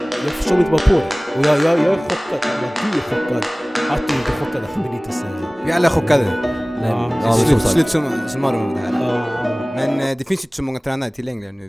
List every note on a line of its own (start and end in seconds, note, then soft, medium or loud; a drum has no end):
0.00 0.12 F#3 soft
0.00 0.12 B3 medium
0.00 0.11 D#4 medium
0.00 0.11 B4 medium
0.12 0.45 F#3 soft
0.12 0.45 B3 soft
0.12 0.44 D#4 soft
0.12 0.44 B4 medium
0.12 clap medium
0.29 clap medium
0.45 0.77 G3 medium
0.45 0.76 A3 medium
0.45 0.77 D4 medium
0.45 0.78 G4 medium
0.45 0.78 B4 medium
0.77 0.93 A3 medium
0.77 0.94 D4 medium
0.77 0.93 G4 medium
0.77 0.93 B4 medium
0.77 clap medium
0.94 1.10 D4 soft
0.94 1.10 G4 soft
0.94 1.10 B4 medium
1.11 muted nylon-string guitar stroke medium
1.11 clap medium
1.27 1.44 D4 soft
1.27 1.43 G4 soft
1.27 1.42 B4 medium
1.43 1.76 D4 soft
1.43 1.77 G4 medium
1.43 1.76 B4 medium
1.43 clap medium
1.60 clap medium
1.76 1.93 D3 medium
1.76 1.93 A3 medium
1.76 1.93 D4 medium
1.76 1.93 F#4 medium
1.76 1.92 A4 medium
1.93 2.09 D4 soft
1.93 2.09 F#4 medium
1.93 2.09 A4 medium
2.09 muted nylon-string guitar stroke medium
2.09 clap medium
2.25 2.42 D4 soft
2.25 2.42 F#4 medium
2.25 2.42 A4 medium
2.42 2.59 D3 medium
2.42 2.59 A3 medium
2.42 2.59 D4 medium
2.42 2.59 F#4 medium
2.42 2.58 A4 medium
2.42 clap medium
2.59 2.75 D4 soft
2.59 2.75 F#4 medium
2.59 2.75 A4 medium
2.76 muted nylon-string guitar stroke medium
2.76 clap medium
2.92 3.09 D4 soft
2.92 3.09 F#4 medium
2.92 3.08 A4 medium
2.92 clap medium
3.09 3.25 B2 medium
3.09 3.26 D#3 medium
3.09 3.26 F#3 medium
3.09 3.26 B3 medium
3.09 3.25 D#4 medium
3.09 3.25 B4 medium
3.26 3.42 F#3 soft
3.26 3.42 B3 soft
3.26 3.42 D#4 medium
3.26 3.42 B4 medium
3.43 muted nylon-string guitar stroke medium
3.43 clap medium
3.59 3.75 F#3 soft
3.59 3.75 B3 medium
3.59 3.75 D#4 medium
3.59 3.75 B4 medium
3.75 3.91 B2 medium
3.75 3.91 D#3 medium
3.75 3.92 F#3 medium
3.75 3.92 B3 medium
3.75 3.91 D#4 medium
3.75 3.91 B4 medium
3.75 clap medium
3.92 4.08 F#3 soft
3.92 4.08 B3 soft
3.92 4.08 D#4 medium
3.92 4.08 B4 medium
4.09 4.16 A4 medium
4.09 muted nylon-string guitar stroke medium
4.09 clap medium
4.15 4.22 B4 medium
4.23 4.42 D#4 soft
4.23 4.42 A4 medium
4.23 4.41 B4 medium
4.23 clap medium
4.27 4.42 F#3 soft
4.27 4.42 B3 soft
4.42 4.58 B2 medium
4.42 5.74 B2 medium
4.42 4.58 F#3 medium
4.42 4.58 B3 medium
4.42 4.58 D#4 medium
4.42 4.57 F#4 medium
4.42 4.67 B4 medium
4.59 4.74 B3 soft
4.59 4.74 D#4 soft
4.59 4.75 F#4 soft
4.67 5.09 A4 medium
4.75 5.08 G4 medium
4.75 muted nylon-string guitar stroke soft
4.91 5.08 B3 soft
4.91 5.08 D#4 soft
4.91 5.07 F#4 soft
5.08 5.24 B2 medium
5.08 6.80 F#3 medium
5.08 5.25 F#3 medium
5.08 5.25 B3 medium
5.08 5.24 D#4 medium
5.08 5.75 F#4 medium
5.08 5.23 F#4 medium
5.24 5.41 B3 soft
5.24 5.41 D#4 soft
5.24 5.41 F#4 soft
5.42 5.75 A4 medium
5.42 muted nylon-string guitar stroke soft
5.58 5.74 B3 soft
5.58 5.75 D#4 soft
5.58 5.74 F#4 soft
5.75 5.91 B2 medium
5.75 7.08 B2 medium
5.75 5.91 F#3 medium
5.75 5.91 B3 medium
5.75 5.91 D#4 medium
5.75 5.90 F#4 medium
5.75 6.26 B4 medium
5.91 6.08 B3 soft
5.91 7.14 D#4 soft
5.91 6.08 D#4 soft
5.91 6.07 F#4 soft
6.09 6.59 A4 medium
6.09 muted nylon-string guitar stroke soft
6.25 6.41 B3 soft
6.25 6.42 D#4 soft
6.25 6.41 F#4 soft
6.25 6.42 B4 medium
6.41 6.58 B2 medium
6.41 6.58 F#3 medium
6.41 6.58 B3 medium
6.41 6.58 D#4 medium
6.41 6.57 F#4 medium
6.41 7.09 D#5 medium
6.58 6.74 B3 soft
6.58 6.75 D#4 soft
6.58 6.74 F#4 soft
6.75 7.09 G4 medium
6.75 muted nylon-string guitar stroke medium
6.92 7.08 B3 soft
6.92 7.08 D#4 soft
6.92 7.08 F#4 soft
7.08 7.41 B2 medium
7.08 8.40 B2 medium
7.08 7.41 F#3 medium
7.08 7.41 B3 medium
7.08 7.41 D#4 medium
7.08 7.40 F#4 medium
7.08 7.68 A4 medium
7.35 7.43 G4 medium
7.42 7.48 F#3 soft
7.42 7.48 B3 soft
7.42 7.45 D#4 soft
7.42 7.49 D#4 soft
7.42 7.44 F#4 soft
7.42 7.76 F#4 medium
7.46 7.52 F#3 soft
7.46 7.53 B3 soft
7.46 7.49 F#4 soft
7.50 7.57 F#3 medium
7.50 7.57 B3 medium
7.50 7.53 D#4 soft
7.50 7.53 F#4 medium
7.54 7.74 B2 medium
7.54 7.74 F#3 medium
7.54 7.58 D#4 soft
7.54 7.58 F#4 medium
7.59 7.74 B3 medium
7.59 7.75 D#4 medium
7.59 7.75 F#4 medium
7.75 9.07 F#3 medium
7.75 8.09 E4 medium
7.75 muted nylon-string guitar stroke soft
8.08 8.24 B3 soft
8.08 8.25 D#4 soft
8.08 8.24 F#4 soft
8.08 8.43 F#4 medium
8.25 8.41 F#3 soft
8.25 8.41 B3 soft
8.25 8.41 D#4 soft
8.25 8.42 F#4 soft
8.41 8.74 B2 medium
8.41 9.41 B2 medium
8.41 8.75 B3 medium
8.41 8.74 D#4 medium
8.41 8.76 G4 medium
8.74 8.81 B3 soft
8.74 8.82 D#4 soft
8.74 8.82 F#4 soft
8.74 8.93 F#4 medium
8.82 8.86 F#3 soft
8.82 8.86 B3 soft
8.82 8.86 D#4 soft
8.82 8.87 F#4 soft
8.87 8.90 F#3 medium
8.87 8.91 B3 medium
8.87 8.91 D#4 soft
8.87 8.91 F#4 medium
8.91 9.07 B2 medium
8.91 9.07 F#3 medium
8.91 9.07 B3 medium
8.91 9.08 D#4 medium
8.91 9.08 F#4 medium
8.91 9.09 G4 medium
9.08 9.75 F#3 medium
9.08 9.23 B4 medium
9.08 muted nylon-string guitar stroke soft
9.15 9.55 A4 medium
9.24 9.42 B4 medium
9.41 9.58 A2 medium
9.41 9.58 B3 soft
9.41 9.58 D#4 soft
9.41 9.57 F#4 soft
9.41 9.76 D#5 medium
9.58 9.75 B2 medium
9.58 9.74 F#3 soft
9.58 9.75 B3 soft
9.58 9.75 D#4 soft
9.58 9.75 F#4 soft
9.75 9.91 C3 medium
9.75 10.08 C3 medium
9.75 9.91 E3 medium
9.75 9.91 G3 medium
9.75 9.91 C4 medium
9.75 9.90 E4 medium
9.75 9.81 E5 medium
9.82 9.88 D#5 medium
9.89 10.08 C4 soft
9.89 10.07 E4 soft
9.89 10.00 E5 medium
9.93 10.07 G3 soft
10.02 10.08 C5 medium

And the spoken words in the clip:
jag förstår mig inte bara på det. Och jag, jag, jag är chockad av att du är chockad, att du inte är chockad att Benitez... Eh, Vi är alla chockade. Nej, Ja. ja, Slut, slut av det här. ja, ja. Men eh, det finns inte så många tränare tillgängliga nu.